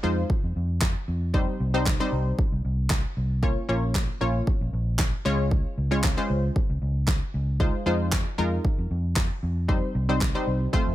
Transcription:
0.03 F2 G#3 D#4 F4 C5
0.30 kick
0.44 F2
0.56 F2
0.82 kick, snare, clap
1.08 F2
1.34 G3 C4 D#4 C5, kick
1.60 C2
1.74 G3 C4 D#4 C5
1.86 kick, snare, clap
2.00 G3 C4 D#4 C5
2.12 C2
2.39 kick
2.52 C2
2.65 C2
2.90 kick, snare, clap
3.17 C2
3.43 A#3 C#4 F4 C#5, kick
3.69 A#1 A#3 C#4 F4 C#5
3.95 kick, snare, clap
4.21 A#1 A#3 C#4 F4 C#5
4.47 kick
4.61 A#1
4.73 A#1
4.99 kick, snare, clap
5.25 C#2 G#3 C#4 F4 C#5
5.51 kick
5.78 C#2
5.91 G#3 C#4 F4 C#5
6.04 kick, snare, clap
6.17 G#3 C#4 F4 C5
6.30 C#2
6.56 kick
6.70 C#2
6.82 C#2
7.08 kick, snare, clap
7.34 C#2
7.60 G#3 D#4 F4 C5, kick
7.86 F2 G#3 D#4 F4 C5
8.12 kick, snare, clap
8.38 F2 G#3 D#4 F4 A#4
8.65 kick
8.78 F2
8.91 F2
9.16 kick, snare, clap
9.43 F2
9.68 G3 C4 D#4 C5, kick
9.95 C2
10.09 G3 C4 D#4 C5
10.21 kick, snare, clap
10.35 G3 C4 D#4 C5
10.47 C2
10.73 A3 C4 F4 C5, kick
10.87 F2

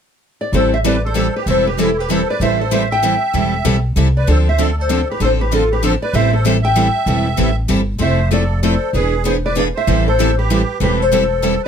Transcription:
0.41 D5
0.52 A1 E3 G3 C4 E4 A4 C5
0.72 C5 E5
0.84 E3 G3 C4 E4 A4 B4 D5
1.04 A4 C5
1.14 E3 G3 C4 E4 A4
1.36 G4 B4
1.46 E1 E3 G3 C4 E4 A4 C5
1.66 G4 B4
1.78 E3 G3 C4 E4 A4
1.97 G4 B4
2.10 E3 G3 C4 E4 A4 C5
2.28 B4 D5
2.40 A1 E3 G3 C4 E4 A4 C5 E5
2.59 A4 C5
2.71 E3 G3 C4 E4 A4 C5 E5
2.90 E5 G5
3.03 E3 G3 C4 E4 A4
3.33 E1 E3 G3 C4 E4 A4
3.65 B1 E3 G3 C4 E4 A4
3.96 C2 E3 G3 C4 E4 A4
4.17 B4 D5
4.27 D2 D3 F3 C4 D4 A4 C5
4.48 C5 E5
4.58 D3 F3 C4 D4 A4
4.63 D5
4.77 A4 C5
4.89 D3 F3 C4 D4 A4
5.09 G4 B4
5.20 A1 D3 F3 C4 D4 A4
5.24 C5
5.40 G4 B4
5.52 D3 F3 C4 D4 F4 A4
5.71 G4 B4
5.83 D3 F3 C4 D4 A4 C5
6.02 B4 D5
6.13 A1 E3 G3 C4 E4 A4 C5 E5
6.33 A4 C5
6.45 E3 G3 C4 E4 A4 C5 E5
6.62 E5 G5
6.76 E3 G3 C4 E4 A4
7.06 E1 E3 G3 C4 E4 A4
7.37 A1 E3 G3 C4 E4 A4
7.68 G1 E3 G3 C4 E4 A4
7.98 F1 F3 A3 C4 E4 A4 C5 E5
8.31 F3 A3 C4 E4 A4 D5
8.62 F3 A3 C4 E4 A4 C5
8.93 E1 E3 B3 D4 G#4 B4
9.24 E3 B3 D4 G#4 B4 C5
9.44 B4 D5
9.55 E3 B3 D4 G#4 B4 D5
9.60 F5
9.75 C5 E5
9.87 A1 E3 G3 C4 E4 A4
10.07 A4 C5
10.19 E3 G3 C4 E4 A4
10.38 G4 B4
10.50 E3 G3 C4 E4 A4
10.80 E1 E3 G3 C4 E4 G4 A4 B4
11.00 A4 C5
11.12 E3 G3 C4 E4 A4
11.42 E3 G3 C4 E4 A4
11.63 B4

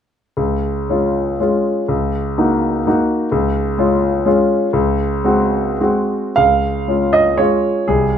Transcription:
0.37 C#2
0.90 G#3 C#4 F4
1.40 G#3 C#4 F4
1.88 C#2
2.38 A#3 D#4 F#4
2.87 A#3 D#4 F#4
3.32 C#2
3.78 G#3 C#4 F4
4.26 G#3 C#4 F4
4.73 C#2
5.24 G#3 C4 F#4
5.81 G#3 C4 F#4
6.36 C#2 F5
6.88 G#3 C#4 F4
7.13 D#5
7.37 G#3 C#4 F4 C#5
7.88 C2 G#4

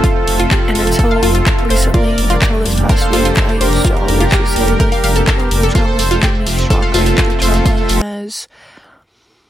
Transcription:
Already playing: A3 C4 F4 A4 C5 E5, downlifter
0.04 F4 F5, kick, closed hi-hat
0.27 F1, open hi-hat
0.40 F4 F5, closed hi-hat
0.51 G4 G5, kick, clap, closed hi-hat
0.75 F1, open hi-hat
0.87 closed hi-hat
0.99 A4 A5, kick, closed hi-hat
1.11 F5 F6
1.23 F1 F4 F5, open hi-hat
1.35 F4 F5, closed hi-hat
1.46 kick, clap, closed hi-hat
1.59 closed hi-hat
1.70 F1 C5 C6, open hi-hat
1.82 closed hi-hat
1.94 G3 A#3 D4 F4 G4 A#4 D5 F5, kick, closed hi-hat
2.18 F1, open hi-hat
2.30 F4 F5, closed hi-hat
2.42 G4 G5, kick, clap, closed hi-hat
2.66 F1, open hi-hat
2.78 closed hi-hat
2.89 A4 A#4 C5 A#5, kick, closed hi-hat
3.01 F5 F6
3.13 F1 F4 F5, open hi-hat
3.25 F4 F5, closed hi-hat
3.37 kick, clap, closed hi-hat
3.49 closed hi-hat
3.61 F1 G4 A#4 C5 C6, open hi-hat
3.73 closed hi-hat
3.85 F4 F5, kick, closed hi-hat
3.97 closed hi-hat
4.08 F1, open hi-hat
4.20 F4 F5, closed hi-hat
4.32 G4 G5, kick, clap, closed hi-hat
4.56 F1, open hi-hat
4.68 closed hi-hat
4.80 A#4 A#5, kick, closed hi-hat
4.92 F5 F6, open hi-hat
5.04 F1 F5 F6, open hi-hat
5.16 A4 A5, closed hi-hat
5.27 A4 A5, kick, clap, closed hi-hat
5.40 closed hi-hat
5.51 F1, open hi-hat
5.63 A4 A5, closed hi-hat
5.75 A3 C4 F4 A4 C5 E5 F5, kick, closed hi-hat, shekere
5.87 shekere
5.99 F1, open hi-hat, shekere
6.11 F4 F5, closed hi-hat, shekere
6.23 G4 G5, kick, clap, closed hi-hat, shekere
6.35 shekere
6.47 F1, open hi-hat, shekere
6.59 closed hi-hat, shekere
6.70 F4 A4 A5, kick, closed hi-hat, shekere
6.82 F5 F6, shekere
6.94 F1 F4 F5, open hi-hat, shekere
7.06 closed hi-hat, shekere
7.18 F4 F5, kick, clap, closed hi-hat, shekere
7.30 closed hi-hat, shekere
7.42 F1 F4 A4 C5 C6, open hi-hat, shekere
7.54 closed hi-hat, shekere
7.66 F4 G4 F5, kick, closed hi-hat, shekere
7.77 shekere
7.89 F1, open hi-hat, shekere

